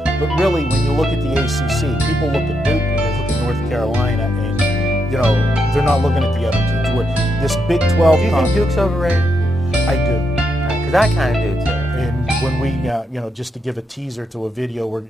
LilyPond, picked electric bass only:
\new Staff \with { instrumentName = "Picked electric bass" } { \clef bass \time 4/4 \key d \dorian \tempo 4 = 93 d,4 a,,4 d,4 d,4 | g,,4 d,4 g,,4 g,,4 | a,,4 e,4 a,,4 a,,4 | f,,4 c,4 f,,4 c,4 |
d,4 a,,4 d,4 d,4 | }